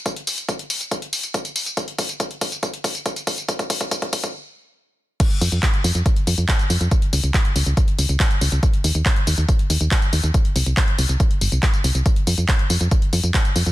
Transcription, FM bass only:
X:1
M:4/4
L:1/16
Q:1/4=140
K:Cphr
V:1 name="FM bass" clef=bass
z16 | z16 | z16 | z2 F,, F,, z2 F,, F,, z2 F,, F,, z2 F,, F,, |
z2 D,, D,, z2 D,, D,, z2 D,, D,, z2 D,, D,, | z2 E,, E,, z2 E,, E,, z2 E,, E,, z2 E,, E,, | z2 C,, C,, z2 C,, C,, z2 G,,, C,, z2 C,, C,, | z2 F,, F,, z2 F,, F,, z2 F,, F,, z2 F,, F,, |]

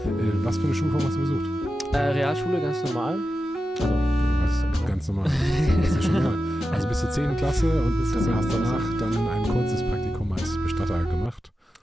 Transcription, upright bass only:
X:1
M:4/4
L:1/8
Q:"Swing" 1/4=64
K:F#m
V:1 name="Upright bass" clef=bass
F,,3 z A,,4 | B,,,2 ^D,,2 E,,2- (3E,, =D,, B,,, | A,,,4 E,,,4 |]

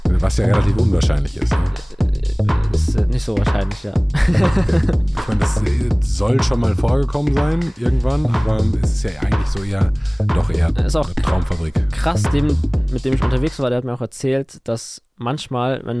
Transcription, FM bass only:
X:1
M:4/4
L:1/16
Q:"Swing 16ths" 1/4=123
K:Abdor
V:1 name="FM bass" clef=bass
B,,,3 B,,3 F,, B,,, z3 B,,, z4 | A,,,3 A,,3 E,, A,,, z3 A,,, z4 | A,,,3 A,,3 E,, A,,, z3 G,,, z A,, D,, G,,, | B,,,3 B,,3 F,, B,,, z3 B,,, z4 |
B,,,3 B,,3 F,, B,,, z3 B,,, z4 | A,,,3 A,,3 E,, A,,, z3 A,,, z4 | A,,,3 A,,3 E,, A,,, z3 A,,, z4 |]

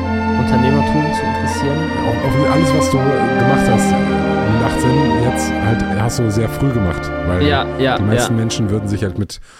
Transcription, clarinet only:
X:1
M:4/4
L:1/8
Q:1/4=78
K:Dphr
V:1 name="Clarinet"
f2 d c B d c2 | e d c B2 z c B | f6- f z |]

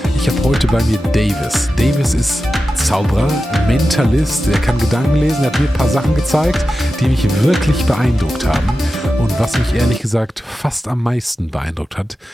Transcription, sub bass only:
X:1
M:4/4
L:1/16
Q:"Swing 16ths" 1/4=120
K:Dm
V:1 name="Sub bass" clef=bass
D,, z2 A,,, D,,, z D,, z6 C,, D,, z | D,, z2 A,,, D,,, z D,, z6 C,, D,, z | D,, z2 A,,, D,,, z D,, z6 C,, D,, z | D,, z2 A,,, D,,, z D,, z6 C,, D,, z |
D,, z2 A,,, D,,, z D,, z6 C,, D,, z |]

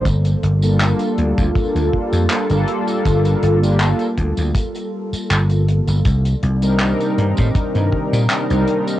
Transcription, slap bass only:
X:1
M:4/4
L:1/16
Q:1/4=80
K:Gm
V:1 name="Slap bass" clef=bass
G,,, z G,,,3 z D,, D,, z D,, z F,, z G,,, z2 | G,,, z G,,,3 z D,, D,, z4 G,,,3 G,,, | C,, z C,,3 z G,, A,, z G,, z B,, z C,, z2 |]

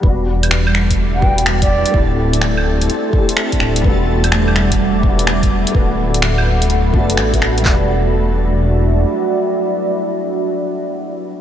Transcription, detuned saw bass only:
X:1
M:4/4
L:1/8
Q:"Swing 16ths" 1/4=126
K:Em
V:1 name="Detuned saw bass" clef=bass
E,,,4 E,,,3 z | D,,,4 z3 D,,, | E,,,4 E,,,3 z | D,,,4- D,,, F,,, A,,,2 |
E,,,6 z2 | z8 |]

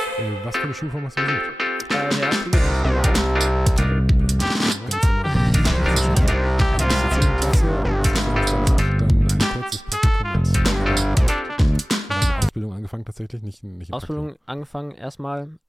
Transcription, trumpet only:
X:1
M:4/4
L:1/16
Q:"Swing 16ths" 1/4=96
K:Cdor
V:1 name="Trumpet"
z16 | z12 G G z B- | B G G z6 z G F4 z | z12 G G z A- |
A F z6 D D z3 D3 |]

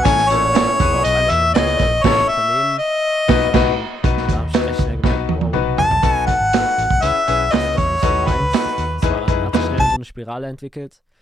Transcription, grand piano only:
X:1
M:4/4
L:1/8
Q:1/4=120
K:Bmix
V:1 name="Grand piano"
[CEAc] [CEAc] [CEAc] [B,EGB]2 z [B,EGc] z | [CEAc] z4 [B,DFB] [B,DFB] z | [B,DFB] z [B,DFB] z [B,DFB] z [B,DFB] z | [B,DFA] z [B,DFA] z [CEGB] [CEGB] [CEGB] z |
[DFAB] z [DFAB] z [DEGB] [DEGB] [DEGB] z |]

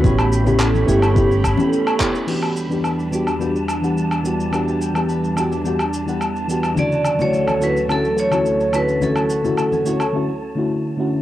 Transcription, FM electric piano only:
X:1
M:4/4
L:1/16
Q:1/4=107
K:Edor
V:1 name="FM electric piano"
[B,CEG]3 [B,CEG]3 [B,CEG] z [B,CEG] z2 [B,CEG]3 [B,CEG]2 | [E,B,DFG]3 [E,B,DG]3 [E,B,DFG] z [E,B,DFG] z2 [E,B,DGf]3 [E,B,DFG]2 | [E,B,DFG]3 [E,B,DG]3 [E,B,DFG] z [E,B,DFG] z2 [E,B,DGf]3 [E,B,DFG]2 | [C,D,A,EF]3 [D,A,CEF]3 [D,A,CEF] z [D,A,CEF] z2 [D,A,CEF]3 [D,A,CEF]2 |
[D,A,CEF]3 [D,A,CEF]3 [D,A,CEF] z [D,A,CEF] z2 [D,A,CEF]3 [D,A,CEF]2 |]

